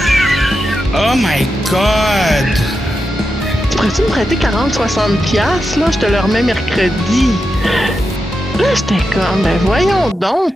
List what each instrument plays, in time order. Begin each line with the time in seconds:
0.02 lead electric guitar C5
0.06 picked electric bass F#1, distorted electric guitar F#2 C#3, lead electric guitar C#5, kick, ride
0.10 distorted electric guitar F#3
0.29 picked electric bass F#1, ride
0.41 kick
0.51 picked electric bass F#1, snare, ride
0.74 ride
0.85 kick
0.96 picked electric bass F#1, ride
1.17 picked electric bass F#1, distorted electric guitar F#2 C#3 F#3, ride
1.40 picked electric bass C2, distorted electric guitar F#2 C#3 F#3, snare, ride
1.63 lead electric guitar C5, ride
1.85 picked electric bass C#1, distorted electric guitar C#2 G#2 C#3, lead electric guitar C#5, kick, crash
2.07 lead electric guitar G#5, ride
2.30 picked electric bass C#1, kick, snare, ride
2.52 picked electric bass C#1, kick, ride
2.74 picked electric bass C#1, lead electric guitar F5, ride
2.96 picked electric bass A#1, distorted electric guitar C#2 G#2 C#3, ride
3.18 picked electric bass C#1, distorted electric guitar C#2 G#2 C#3, snare, ride
3.41 picked electric bass C#1, lead electric guitar D#5, ride
3.63 picked electric bass C#1, distorted electric guitar C#2 G#2 C#3, lead electric guitar C#5, kick, ride
3.85 picked electric bass C#1, lead electric guitar F5, ride
3.97 kick
4.08 picked electric bass C#1, snare, ride
4.30 ride
4.42 kick
4.53 picked electric bass C#1, ride
4.75 picked electric bass C#1, distorted electric guitar C#2 G#2 C#3, lead electric guitar C#5, ride
4.97 picked electric bass G#1, distorted electric guitar C#2 G#2, lead electric guitar D#5, snare
5.02 distorted electric guitar C#3
5.09 high tom
5.19 picked electric bass F#1, distorted electric guitar F#2 C#3 F#3, mid tom
5.31 floor tom
5.42 picked electric bass F#1, lead electric guitar F#5, crash
5.64 ride
5.87 picked electric bass F#1, lead electric guitar G#5, kick, snare, ride
6.08 picked electric bass F#1, kick, ride
6.30 picked electric bass F#1, distorted electric guitar F#2 C#3 F#3, lead electric guitar F#5, ride
6.53 picked electric bass D#2, distorted electric guitar F#2 C#3 F#3, ride
6.75 picked electric bass F#1, snare, ride
6.97 picked electric bass F#1, distorted electric guitar F#2 C#3 F#3, lead electric guitar C#5, snare, ride
7.20 picked electric bass F#1, lead electric guitar C#5, kick, ride
7.43 picked electric bass F#1, ride
7.54 kick
7.65 picked electric bass F#1, snare, ride
7.87 ride
7.99 kick
8.10 picked electric bass F#1, distorted electric guitar F#2 C#3 F#3, ride
8.31 picked electric bass F#1, distorted electric guitar F#2 C#3 F#3, lead electric guitar C5, ride
8.54 picked electric bass C#2, lead electric guitar C#5, snare, ride
8.76 ride
8.99 picked electric bass A1, distorted electric guitar A2 E3 A3, lead electric guitar E5, kick, crash
9.22 ride
9.27 lead electric guitar C#5
9.33 lead electric guitar D#5
9.44 picked electric bass A1, kick, snare, ride
9.66 picked electric bass A1, lead electric guitar C#5, kick, ride
9.89 picked electric bass A1, lead electric guitar C#5, ride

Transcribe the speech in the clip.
Oh my God! Pourrais-tu me prêter 40, 60 piastres, là? Je te le remets mercredi. J'étais comme, ben voyons donc.